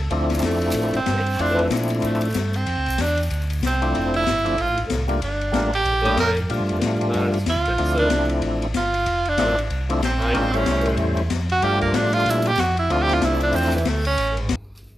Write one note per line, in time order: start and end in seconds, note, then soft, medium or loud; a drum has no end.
0.10 0.42 D2 medium
0.10 0.99 F3 medium
0.10 0.99 A3 medium
0.10 0.99 C4 medium
0.10 1.00 D4 medium
0.10 1.00 E4 medium
0.10 kick soft
0.10 ride medium
0.30 snare soft
0.30 ride soft
0.42 0.74 F2 medium
0.42 0.92 A3 medium
0.42 kick soft
0.42 snare medium
0.42 hi-hat pedal medium
0.42 ride medium
0.62 ride soft
0.74 0.93 A2 medium
0.74 kick soft
0.74 ride medium
0.94 1.01 A2 soft
0.94 1.43 C4 medium
0.94 ride soft
1.06 1.38 G2 medium
1.06 kick soft
1.06 snare medium
1.06 hi-hat pedal soft
1.06 ride medium
1.26 ride soft
1.39 1.70 F2 medium
1.39 2.28 F3 medium
1.39 2.28 A3 medium
1.39 2.28 C4 medium
1.39 2.28 D4 medium
1.39 1.60 D4 medium
1.39 2.28 E4 medium
1.39 kick soft
1.39 ride medium
1.59 ride soft
1.70 2.02 A#2 medium
1.70 kick soft
1.70 snare medium
1.70 hi-hat pedal medium
1.70 ride medium
1.90 ride soft
2.02 2.34 A2 medium
2.02 kick soft
2.02 ride medium
2.06 2.57 A3 medium
2.22 ride soft
2.35 2.66 G2 medium
2.35 kick soft
2.35 snare medium
2.35 hi-hat pedal soft
2.35 ride medium
2.54 3.03 C4 medium
2.54 ride soft
2.66 2.77 F2 medium
2.66 kick soft
2.66 ride medium
2.78 2.88 D2 medium
2.86 2.98 C2 medium
2.86 ride soft
2.98 3.30 E2 medium
2.98 3.20 D4 medium
2.98 kick soft
2.98 snare medium
2.98 hi-hat pedal medium
2.98 ride medium
3.17 ride soft
3.30 3.62 D2 medium
3.30 kick soft
3.30 ride medium
3.50 ride soft
3.62 3.94 C2 medium
3.62 kick soft
3.62 snare medium
3.62 hi-hat pedal medium
3.62 ride medium
3.66 4.12 C4 medium
3.82 4.24 F3 medium
3.82 4.24 A3 medium
3.82 4.24 C4 medium
3.82 4.24 D4 medium
3.82 4.25 E4 medium
3.82 ride soft
3.95 4.26 F1 medium
3.95 kick soft
3.95 ride medium
4.14 4.63 E4 loud
4.14 ride soft
4.26 4.58 G1 medium
4.26 kick soft
4.26 snare medium
4.26 hi-hat pedal medium
4.26 ride medium
4.44 4.56 F3 medium
4.44 4.57 A3 medium
4.44 4.57 C4 medium
4.44 4.57 D4 medium
4.44 4.57 E4 medium
4.44 ride soft
4.58 4.76 A1 medium
4.58 4.79 F4 medium
4.58 kick soft
4.58 ride medium
4.77 4.84 A1 soft
4.77 ride soft
4.90 5.21 C2 medium
4.90 kick soft
4.90 snare medium
4.90 hi-hat pedal soft
4.90 ride medium
5.08 5.20 G3 medium
5.08 5.20 A3 medium
5.08 5.20 A#3 medium
5.08 5.21 D4 medium
5.08 5.21 F4 medium
5.08 ride soft
5.22 5.53 G1 medium
5.22 5.71 D4 medium
5.22 kick soft
5.22 ride medium
5.41 ride soft
5.52 5.85 A1 medium
5.52 5.71 G3 medium
5.52 5.71 A3 medium
5.52 5.71 A#3 medium
5.52 5.71 D4 medium
5.52 5.71 F4 medium
5.52 kick soft
5.52 snare medium
5.52 hi-hat pedal medium
5.52 ride medium
5.73 6.16 G4 medium
5.73 ride medium
5.85 6.17 A#1 medium
5.85 kick soft
5.85 ride medium
6.04 6.17 G3 medium
6.04 6.17 A3 medium
6.04 6.17 A#3 medium
6.04 6.17 D4 medium
6.04 6.17 G4 medium
6.04 ride soft
6.17 6.49 F2 medium
6.17 6.31 A#4 medium
6.17 kick soft
6.17 snare medium
6.17 hi-hat pedal medium
6.17 ride medium
6.37 ride soft
6.49 6.60 A#2 medium
6.49 7.39 F3 medium
6.49 7.38 G3 medium
6.49 7.39 A3 medium
6.49 7.39 D4 medium
6.49 7.39 F4 medium
6.49 kick soft
6.49 ride medium
6.60 6.71 G2 medium
6.69 6.81 F2 medium
6.69 ride soft
6.81 7.13 A2 medium
6.81 kick soft
6.81 snare medium
6.81 hi-hat pedal medium
6.81 ride medium
7.01 ride soft
7.14 7.45 G2 medium
7.14 kick soft
7.14 ride medium
7.34 ride soft
7.46 7.56 E2 medium
7.46 7.96 F4 medium
7.46 kick soft
7.46 snare medium
7.46 hi-hat pedal medium
7.46 ride medium
7.56 7.67 D2 medium
7.65 7.77 A#1 medium
7.65 ride soft
7.78 8.09 D2 medium
7.78 8.67 F3 medium
7.78 8.67 A3 medium
7.78 8.67 C4 medium
7.78 8.67 D4 medium
7.78 8.67 E4 medium
7.78 kick soft
7.78 ride medium
7.97 8.28 D4 medium
7.97 ride soft
8.10 8.41 C2 medium
8.10 kick soft
8.10 snare medium
8.10 hi-hat pedal medium
8.10 ride medium
8.29 ride medium
8.42 8.73 A1 medium
8.42 kick soft
8.42 ride medium
8.62 ride soft
8.74 9.05 G1 medium
8.74 9.30 F4 medium
8.74 kick soft
8.74 snare medium
8.74 hi-hat pedal medium
8.74 ride medium
8.94 ride medium
9.06 9.37 F1 medium
9.06 kick soft
9.06 ride medium
9.25 9.59 D4 loud
9.25 ride soft
9.38 9.70 A1 medium
9.38 9.56 F3 medium
9.38 9.56 A3 medium
9.38 9.56 C4 medium
9.38 9.56 D4 medium
9.38 9.56 E4 medium
9.38 kick soft
9.38 snare medium
9.38 hi-hat pedal medium
9.38 ride medium
9.59 ride medium
9.70 10.01 C2 medium
9.70 kick soft
9.70 ride medium
9.89 10.01 F3 medium
9.89 10.01 A3 medium
9.89 10.01 C4 medium
9.89 10.02 D4 medium
9.89 10.02 E4 medium
9.89 ride medium
10.02 10.33 A#1 medium
10.02 10.58 C4 medium
10.02 kick soft
10.02 snare medium
10.02 hi-hat pedal medium
10.02 ride medium
10.22 ride soft
10.33 10.65 A1 medium
10.33 10.51 G#3 medium
10.33 10.51 A#3 medium
10.33 10.52 C#4 medium
10.33 10.52 D4 medium
10.33 10.52 F4 medium
10.33 kick soft
10.33 ride medium
10.53 11.22 G3 medium
10.53 11.23 A3 medium
10.53 11.23 C#4 medium
10.53 10.87 C#4 loud
10.53 11.23 E4 medium
10.53 11.23 C5 medium
10.53 ride soft
10.66 10.97 C2 medium
10.66 kick soft
10.66 snare medium
10.66 hi-hat pedal medium
10.66 ride medium
10.86 ride medium
10.97 11.29 E2 medium
10.97 kick soft
10.97 ride medium
11.17 ride soft
11.30 11.61 F2 medium
11.30 kick soft
11.30 snare medium
11.30 hi-hat pedal medium
11.30 ride medium
11.50 11.65 F#4 medium
11.50 ride soft
11.62 11.93 G2 medium
11.62 12.51 F3 medium
11.62 12.51 G3 medium
11.62 12.51 A3 medium
11.62 12.51 D4 medium
11.62 12.52 F4 medium
11.62 11.81 G4 loud
11.62 kick soft
11.62 ride medium
11.81 11.97 A#3 medium
11.81 kick soft
11.81 ride soft
11.94 12.25 A2 medium
11.94 12.15 D4 medium
11.94 kick soft
11.94 snare medium
11.94 hi-hat pedal medium
11.94 ride medium
12.13 12.31 F4 loud
12.13 ride medium
12.26 12.57 A#2 medium
12.26 kick soft
12.26 ride medium
12.30 12.49 E4 medium
12.46 12.62 G4 loud
12.46 ride medium
12.58 12.89 F2 loud
12.58 12.78 F#4 medium
12.58 kick soft
12.58 snare medium
12.58 hi-hat pedal medium
12.58 ride medium
12.77 12.93 E4 medium
12.77 ride soft
12.90 13.21 D2 medium
12.90 13.78 F3 medium
12.90 13.79 A3 medium
12.90 13.79 C4 medium
12.90 13.79 D4 medium
12.90 13.79 E4 medium
12.90 13.04 F4 medium
12.90 kick soft
12.90 ride medium
13.03 13.16 G4 loud
13.09 snare medium
13.09 ride soft
13.14 13.26 F4 medium
13.22 13.53 C2 medium
13.22 13.42 E4 medium
13.22 kick soft
13.22 snare medium
13.22 hi-hat pedal medium
13.22 ride medium
13.40 13.58 D4 medium
13.40 ride medium
13.53 13.85 E2 medium
13.53 13.74 C4 medium
13.53 kick soft
13.53 ride medium
13.72 13.90 E3 medium
13.72 ride soft
13.85 14.17 D2 medium
13.85 14.06 A3 medium
13.85 kick soft
13.85 snare medium
13.85 hi-hat pedal medium
13.85 ride medium
14.05 14.36 C#4 medium
14.05 ride medium
14.17 14.48 A1 medium
14.17 kick soft
14.17 ride medium
14.37 ride soft
14.49 14.56 A#1 medium
14.49 kick soft
14.49 snare medium
14.49 hi-hat pedal medium
14.49 ride medium